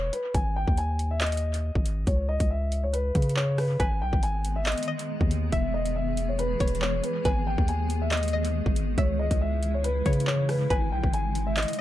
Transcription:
Already playing: 808-style bass E1
0.13 grand piano B4, closed hi-hat
0.34 808-style bass G#1, grand piano G#5, kick, closed hi-hat
0.56 grand piano G5
0.68 808-style bass D#2, kick
0.77 grand piano G#5, closed hi-hat
0.99 closed hi-hat
1.11 grand piano E5
1.20 grand piano D#5, clap, closed hi-hat
1.26 closed hi-hat
1.32 closed hi-hat
1.37 closed hi-hat
1.54 closed hi-hat
1.75 808-style bass G#1, kick
1.86 closed hi-hat
2.07 808-style bass C#2, grand piano C#5, kick, closed hi-hat
2.29 grand piano D#5
2.40 808-style bass C#2, kick, closed hi-hat
2.51 grand piano E5
2.72 closed hi-hat
2.84 grand piano C#5
2.93 grand piano B4, closed hi-hat
3.15 808-style bass C#3, kick, closed hi-hat
3.22 closed hi-hat
3.29 closed hi-hat
3.36 grand piano C#5, clap
3.58 grand piano B4, cross-stick, open hi-hat
3.80 808-style bass G#1, ambient pad D#3 G#3 B3 G#4, synth pluck B4, grand piano G#5, kick, closed hi-hat
4.01 808-style bass B1, grand piano G5
4.13 808-style bass G#1, kick
4.23 grand piano G#5, closed hi-hat
4.45 closed hi-hat
4.56 grand piano E5
4.66 grand piano D#5, clap, closed hi-hat
4.72 closed hi-hat
4.78 closed hi-hat
4.83 closed hi-hat
4.88 synth pluck D#5
4.99 closed hi-hat
5.21 808-style bass D#2, kick
5.31 closed hi-hat
5.52 808-style bass E1, ambient pad E3 G#3 B3, synth pluck E5, grand piano E5, kick, closed hi-hat
5.74 grand piano D#5
5.86 closed hi-hat
5.96 grand piano E5
6.17 closed hi-hat
6.29 grand piano C#5
6.39 grand piano B4, closed hi-hat
6.60 808-style bass E1, synth pluck C#5, kick, closed hi-hat
6.68 closed hi-hat
6.75 closed hi-hat
6.81 grand piano C#5, clap
7.03 grand piano B4, closed hi-hat
7.25 808-style bass G#1, ambient pad D#3, synth pluck B4, grand piano G#5, kick, closed hi-hat
7.47 grand piano G5
7.58 808-style bass D#2, kick
7.68 grand piano G#5, closed hi-hat
7.90 closed hi-hat
8.02 grand piano E5
8.11 grand piano D#5, clap, closed hi-hat
8.17 closed hi-hat
8.23 closed hi-hat
8.28 closed hi-hat
8.33 synth pluck D#5
8.45 closed hi-hat
8.66 808-style bass G#1, kick
8.76 closed hi-hat
8.97 808-style bass C#2, ambient pad C#3 E3 E4, grand piano C#5, synth pluck E5, kick, closed hi-hat
9.19 grand piano D#5
9.31 808-style bass C#2, kick, closed hi-hat
9.41 grand piano E5
9.63 closed hi-hat
9.74 grand piano C#5
9.84 grand piano B4, closed hi-hat
10.06 808-style bass C#3, synth pluck C#5, kick, closed hi-hat
10.13 closed hi-hat
10.20 closed hi-hat
10.27 grand piano C#5, clap
10.49 grand piano B4, cross-stick, open hi-hat
10.70 808-style bass G#1, ambient pad B2 D#3 D#4, synth pluck B4, grand piano G#5, kick, closed hi-hat
10.92 808-style bass B1, grand piano G5
11.04 808-style bass G#1, kick
11.13 grand piano G#5, closed hi-hat
11.35 closed hi-hat
11.47 grand piano E5
11.57 grand piano D#5, clap, closed hi-hat
11.62 closed hi-hat
11.68 closed hi-hat
11.73 closed hi-hat

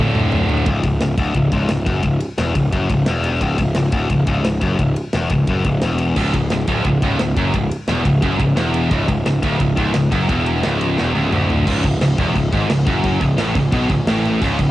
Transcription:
Already playing: distorted electric guitar D2 A2 D3, string section F#3 D4 A4
0.00 picked electric bass D1, distorted electric guitar A2 D3
0.15 picked electric bass D1, mid tom
0.32 picked electric bass D1, floor tom
0.49 picked electric bass D1, floor tom
0.66 picked electric bass C#1, distorted electric guitar C#2, kick, ride
0.83 picked electric bass C#1, distorted electric guitar C#2, kick, ride
1.00 picked electric bass C#1, distorted electric guitar C#2, snare, ride
1.17 picked electric bass D1, distorted electric guitar D2, kick, ride
1.34 picked electric bass C#1, distorted electric guitar C#2, kick, ride
1.52 picked electric bass C#1, distorted electric guitar C#2, kick, ride
1.69 picked electric bass C#1, distorted electric guitar C#2, snare, ride
1.86 picked electric bass F#1, distorted electric guitar F#2, kick, ride
2.03 picked electric bass C#1, distorted electric guitar C#2, kick, ride
2.20 ride
2.38 picked electric bass E1, distorted electric guitar E2, snare, ride
2.55 picked electric bass C#1, distorted electric guitar C#2, kick, ride
2.72 picked electric bass F#1, distorted electric guitar F#2, kick, ride
2.90 picked electric bass C#1, distorted electric guitar C#2, kick, ride
3.06 picked electric bass E1, distorted electric guitar E2, snare, ride
3.24 ride
3.41 picked electric bass C#1, distorted electric guitar C#2, kick, ride
3.58 picked electric bass C#1, distorted electric guitar C#2, kick, ride
3.75 picked electric bass C#1, distorted electric guitar C#2, snare, ride
3.92 picked electric bass D1, distorted electric guitar D2, kick, ride
4.10 picked electric bass C#1, distorted electric guitar C#2, kick, ride
4.27 picked electric bass C#1, distorted electric guitar C#2, kick, ride
4.44 picked electric bass C#1, distorted electric guitar C#2, snare, ride
4.61 picked electric bass F#1, distorted electric guitar F#2, kick, ride
4.79 picked electric bass C#1, distorted electric guitar C#2, kick, ride
4.96 ride
5.13 picked electric bass E1, distorted electric guitar E2, snare, ride
5.30 picked electric bass C#1, distorted electric guitar C#2, kick, ride
5.47 picked electric bass F#1, distorted electric guitar F#2, kick, ride
5.64 picked electric bass C#1, distorted electric guitar C#2, kick, ride
5.82 picked electric bass E1, distorted electric guitar E2, snare, ride
5.98 ride
6.16 picked electric bass C#1, distorted electric guitar C#2, kick, crash
6.34 picked electric bass C#1, distorted electric guitar C#2, kick, ride
6.50 picked electric bass C#1, distorted electric guitar C#2, snare, ride
6.68 picked electric bass D1, distorted electric guitar D2, kick, ride
6.85 picked electric bass C#1, distorted electric guitar C#2, kick, ride
7.02 picked electric bass C#1, distorted electric guitar C#2, kick, ride
7.19 picked electric bass C#1, distorted electric guitar C#2, snare, ride
7.37 picked electric bass F#1, distorted electric guitar F#2, kick, ride
7.54 picked electric bass C#1, distorted electric guitar C#2, kick, ride
7.71 ride
7.88 picked electric bass E1, distorted electric guitar E2, snare, ride
8.05 picked electric bass C#1, distorted electric guitar C#2, kick, ride
8.22 picked electric bass F#1, distorted electric guitar F#2, kick, ride
8.40 picked electric bass C#1, distorted electric guitar C#2, kick, ride
8.56 picked electric bass E1, distorted electric guitar E2, snare, ride
8.74 ride
8.91 picked electric bass C#1, distorted electric guitar C#2, kick, ride
9.08 picked electric bass C#1, distorted electric guitar C#2, kick, ride
9.26 picked electric bass C#1, distorted electric guitar C#2, snare, ride
9.42 picked electric bass D1, distorted electric guitar D2, kick, ride
9.59 picked electric bass C#1, distorted electric guitar C#2, kick, ride
9.76 picked electric bass C#1, distorted electric guitar C#2, kick, ride
9.94 picked electric bass C#1, distorted electric guitar C#2, snare, ride
10.11 picked electric bass F#1, distorted electric guitar F#2, kick, ride
10.29 picked electric bass E1, distorted electric guitar E2, kick, ride
10.46 ride
10.63 picked electric bass C#1, distorted electric guitar C#2, snare, ride
10.81 ride
10.98 picked electric bass E1, distorted electric guitar E2, snare
11.15 picked electric bass C#1, distorted electric guitar C#2, high tom
11.32 picked electric bass D1, distorted electric guitar D2, mid tom
11.50 floor tom
11.67 picked electric bass C#1, distorted electric guitar C#2, string section E3 C#4 G#4, kick, crash
11.84 picked electric bass C#1, distorted electric guitar C#2, kick, crash
12.01 picked electric bass C#1, distorted electric guitar C#2, snare, crash
12.18 picked electric bass E1, distorted electric guitar E2, kick, crash
12.35 picked electric bass C#1, distorted electric guitar C#2, kick, crash
12.53 picked electric bass G#1, distorted electric guitar G#2, kick, crash
12.69 picked electric bass C#1, distorted electric guitar C#2, snare, crash
12.86 picked electric bass F#1, distorted electric guitar F#2, kick, crash
13.04 kick, crash
13.21 picked electric bass C#1, distorted electric guitar C#2, kick, crash
13.38 picked electric bass A1, distorted electric guitar A2, snare, crash
13.55 picked electric bass C#1, distorted electric guitar C#2, kick, crash
13.72 picked electric bass B1, distorted electric guitar B2, kick, crash
13.90 picked electric bass C#1, distorted electric guitar C#2, kick, crash
14.07 picked electric bass A1, distorted electric guitar A2, snare, crash
14.25 crash
14.42 picked electric bass C#1, distorted electric guitar C#2, kick, crash
14.59 picked electric bass C#1, distorted electric guitar C#2, kick, crash

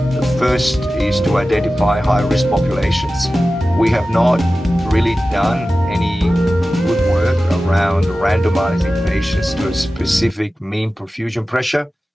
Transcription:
Already playing: fingered electric bass C3, tine electric piano C3 F3 A#3, analog synth lead D#5
0.00 tine electric piano D#4 A#4
0.11 snare, ride
0.22 fingered electric bass C2, analog synth lead C5, snare, hi-hat pedal, ride, high conga
0.35 tine electric piano C3 F3 A#3 D#4 G4
0.48 fingered electric bass C3, kick, hi-hat pedal, ride
0.62 snare, ride
0.74 fingered electric bass C2, analog synth lead D#5, kick, hi-hat pedal, ride, muted conga
0.89 muted fingered electric bass stroke, snare
1.00 fingered electric bass G2, analog synth lead C5, kick, snare, hi-hat pedal, ride, muted conga
1.13 tine electric piano C3 F3 A#3 D#4 F4, snare, ride
1.26 fingered electric bass C3, analog synth lead A#4, snare, hi-hat pedal, ride, high conga
1.51 fingered electric bass C2, tine electric piano C3 F3 A#3 D#4 G4, analog synth lead D#5, hi-hat pedal, ride
1.78 fingered electric bass A#1, hi-hat pedal, ride, muted conga, high conga, low conga
2.03 tine electric piano C3 F3 A#3 D#4 A#4, fingered electric bass C3, kick, hi-hat pedal, ride, low conga
2.19 snare, ride
2.31 fingered electric bass C2, analog synth lead C5, snare, hi-hat pedal, ride
2.43 tine electric piano C3 F3 A#3 D#4 A#4
2.57 fingered electric bass C3, kick, hi-hat pedal, ride, muted conga, high conga
2.71 snare, ride
2.82 fingered electric bass F2, analog synth lead A#5, kick, hi-hat pedal, ride
2.97 muted fingered electric bass stroke, snare
3.08 fingered electric bass C2, analog synth lead G5, snare, hi-hat pedal, ride, muted conga
3.23 tine electric piano C3 F3 A#3 D#4 G4, snare, ride
3.34 fingered electric bass F3, analog synth lead F5, snare, hi-hat pedal, ride, high conga
3.60 fingered electric bass F2, tine electric piano C3 F3 A#3 D#4 A#4, analog synth lead A#5, hi-hat pedal, ride
3.86 fingered electric bass D#2, hi-hat pedal, ride, muted conga, high conga
4.13 tine electric piano C3 F3 A#3 D#4 A#4, fingered electric bass F3, hi-hat pedal, ride
4.27 snare, ride
4.39 fingered electric bass F2, analog synth lead G5, snare, hi-hat pedal, ride, high conga
4.51 tine electric piano C3 F3 A#3 D#4 G4, snare
4.65 fingered electric bass F3, kick, hi-hat pedal, ride
4.79 snare, ride
4.91 fingered electric bass F2, analog synth lead A#5, kick, hi-hat pedal, ride, muted conga
5.05 muted fingered electric bass stroke, snare
5.17 fingered electric bass C2, analog synth lead G5, kick, snare, hi-hat pedal, ride, muted conga
5.30 tine electric piano C3 F3 A#3 D#4 A#4, snare, ride
5.42 fingered electric bass F3, analog synth lead F5, snare, hi-hat pedal, ride, high conga
5.67 fingered electric bass F2, tine electric piano C3 F3 A#3 D#4 A#4, analog synth lead A#5, hi-hat pedal, ride
5.94 fingered electric bass D#2, hi-hat pedal, ride, muted conga, high conga
6.20 tine electric piano C3 F3 A#3 D#4 G4, fingered electric bass F3, flute A#4, analog synth lead A#4, kick, hi-hat pedal, ride, low conga
6.36 snare, ride
6.46 fingered electric bass F2, hi-hat pedal, high tom
6.59 tine electric piano C3 F3 A#3 D#4 G4, snare
6.72 fingered electric bass F3, flute C5, analog synth lead C5, snare, hi-hat pedal, muted conga, high conga
6.87 snare
6.98 fingered electric bass F2, tine electric piano C3 F3 A#3 D#4 G#4, kick, crash, muted conga
7.25 snare, hi-hat pedal, ride, muted conga
7.37 analog synth lead G#4, flute G#4, snare, ride
7.50 snare, hi-hat pedal, ride, high conga
7.63 fingered electric bass F2, tine electric piano C3 F3 A#3 D#4 G#4
7.77 hi-hat pedal, ride
7.91 fingered electric bass F2, ride
8.01 fingered electric bass C2, analog synth lead A#4, flute A#4, hi-hat pedal, ride, muted conga, high conga
8.27 fingered electric bass F2, tine electric piano C3 F3 A#3 D#4 G#4, hi-hat pedal, ride
8.42 fingered electric bass F2, snare, ride
8.53 analog synth lead A#4, flute A#4, snare, hi-hat pedal, ride, muted conga, high conga
8.68 fingered electric bass F3
8.80 fingered electric bass A#1, tine electric piano C3 F3 A#3 D#4 G4, analog synth lead C#5, flute C#5, kick, hi-hat pedal, ride
8.95 snare, ride
9.07 kick, hi-hat pedal, ride, muted conga
9.22 snare
9.33 fingered electric bass D#2, kick, snare, hi-hat pedal, ride, muted conga, high conga
9.46 tine electric piano C3 F3 A#3 D#4 G4, snare, ride
9.58 muted fingered electric bass stroke, snare, hi-hat pedal, ride, high conga, low conga
9.73 fingered electric bass A#1
9.85 hi-hat pedal, ride
9.98 fingered electric bass D#2, tine electric piano C3 F3 A#3 D#4 A#4, ride
10.10 fingered electric bass G2, hi-hat pedal, ride, muted conga

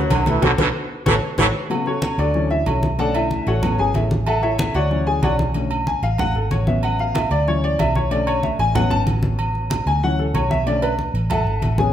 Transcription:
Already playing: trombone section F#2 F#3, upright piano F#3 F#4 F#5
0.10 fingered electric bass B1, baritone saxophone D3, cowbell, high conga, low agogo
0.26 trombone section E3 E4, upright piano A3 A4 B4, cowbell, high conga
0.42 fingered electric bass B1, trombone section B2 D3 F#3, baritone saxophone D3, upright piano F#4 A4 B4, cowbell, high conga, high timbale
0.58 fingered electric bass B1, trombone section B2 D3 F#3, baritone saxophone D3, upright piano F#4 A4 B4, cowbell, high conga, high timbale
1.06 fingered electric bass A1, baritone saxophone E3, trombone section E3 F#3 A3, upright piano F#4 A4 C#5, cowbell, high conga, high timbale
1.38 fingered electric bass A1, trombone section E3 F#3 A3, baritone saxophone E3, upright piano F#4 A4 C#5, cowbell, high conga, high timbale
1.70 upright piano C#3 F#3 B3 F#4 A4 C#5 F#5, high conga, low agogo
1.86 upright piano C#4 F#4 A4 C#5, high conga
2.02 high conga, low agogo
2.18 fingered electric bass D2, upright piano D4 F#4 A4 D5, low agogo
2.34 upright piano E3 F#3 C#4, high conga
2.50 upright piano E4 E5, high conga
2.66 fingered electric bass B1, upright piano C#4 F#4 A4 C#5, high conga, low agogo
2.83 high conga
2.98 upright piano D3 A3 C#4 A4 D5 F#5 A5, high conga, low agogo
3.15 upright piano E4 E5, high conga, low agogo
3.31 high conga
3.47 fingered electric bass A1, upright piano F#4 A4 C#5 F#5, high conga, low agogo
3.63 upright piano F#3 B3 C#4, high conga, low conga, low agogo
3.79 fingered electric bass G#1, upright piano G#4 G#5, high conga
3.94 fingered electric bass A1, upright piano E4 A4 C#5 E5, high conga, low agogo
4.11 high conga
4.26 upright piano A4 E5 F#5 A5, high conga, low agogo
4.42 upright piano E4 A4 C#5 E5, high conga
4.58 high conga, low agogo
4.74 fingered electric bass D2, upright piano F#4 C#5 D5 F#5, low agogo
4.90 upright piano E3 F#3 C#4, high conga
5.07 upright piano G#4 G#5, high conga
5.23 fingered electric bass B1, upright piano F#4 C#5 D5 F#5, high conga, low agogo
5.39 high conga
5.54 upright piano D3 A3 C#4, high conga, low agogo
5.71 high conga, low agogo
5.87 upright piano G#5, high conga
6.02 fingered electric bass A1, upright piano F5, high conga, low agogo
6.18 upright piano F#5, high conga, low conga, low agogo
6.35 fingered electric bass G#1, upright piano A4, high conga
6.51 fingered electric bass A1, upright piano C#5, high conga, low agogo
6.67 upright piano F#3 B3 C#4 E5, high conga
6.83 upright piano F#5, high conga, low agogo
6.99 upright piano F5, high conga
7.15 upright piano E5, high conga, low agogo
7.31 fingered electric bass D2, upright piano D5, low agogo
7.47 upright piano E3 F#3 C#4 C#5, high conga
7.64 upright piano D5, high conga
7.79 fingered electric bass B1, upright piano E5, high conga, low timbale, low agogo
7.95 upright piano C#5, high conga
8.11 upright piano D3 A3 C#4 D5, high conga, low agogo
8.27 upright piano C#5, high conga, low agogo
8.43 upright piano E5, high conga
8.59 fingered electric bass A1, upright piano G#5, high conga, low agogo
8.75 upright piano F#3 B3 C#4 F#5, high conga, low conga, low agogo
8.90 fingered electric bass G#1, upright piano A5, high conga, low conga
9.06 fingered electric bass A1, high conga, low agogo
9.23 high conga
9.39 high conga, low agogo
9.55 high conga
9.70 high conga, low agogo
9.86 fingered electric bass D2, upright piano G#5, low agogo
10.03 upright piano E3 F#3 C#4 F#5, high conga
10.19 upright piano A4, high conga
10.34 fingered electric bass B1, upright piano C#5, high conga, low agogo
10.51 upright piano E5, high conga
10.66 upright piano D3 A3 C#4 D5, high conga, low agogo
10.82 upright piano B4, high conga, low agogo
10.99 high conga
11.14 fingered electric bass A1, high conga, low agogo
11.30 upright piano A4 E5 F#5 A5, high conga, low conga, low agogo
11.46 fingered electric bass G#1, high conga
11.62 fingered electric bass A1, high conga, low agogo
11.78 upright piano F#3 B3 C#4 G#4 G#5, high conga

